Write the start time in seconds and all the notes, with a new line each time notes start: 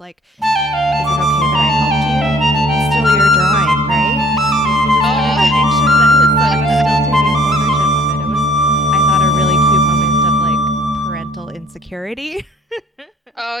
0.42 D2 A5
0.56 G5
0.69 G5
0.73 F5
0.92 A5
1.05 D6
1.19 D6
1.42 C6
1.55 A#5
1.69 A5
1.91 G5
2.18 E5 G5
2.40 A#5
2.54 A5
2.68 G5
2.90 A#5
3.04 F6
3.18 F6
3.40 E6
3.54 D6
3.67 C6
3.89 A#5
4.17 A5
4.38 D2 E6
4.52 D6
4.65 C6
4.87 C6
5.01 A5
5.14 A5
5.18 G5
5.37 A#5
5.51 C6
5.64 D6
5.87 F6
6.36 A5
6.50 G5
6.63 F5
6.85 A5
7.13 C6
7.24 C6
7.35 D6
7.52 E6
7.57 D6
7.69 C6
7.74 D6
8.34 D2 D6